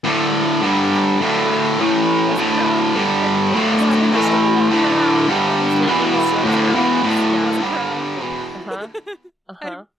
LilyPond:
\new Staff \with { instrumentName = "Distorted electric guitar" } { \clef bass \time 4/4 \key g \major \tempo 4 = 103 <d, a, d>4 <g, d g>4 <d, a, d>4 <a, e a>4 | <d, a, d>4 <g, d g>4 <d, a, d>4 <a, e a>4 | <d, a, d>4 <g, d g>4 <e, b, e>4 <d, a, d>8 <e, b, e>8 | <d, a, d>4 <g, d g>4 <e, b, e>4 <d, a, d>8 <e, b, e>8 | }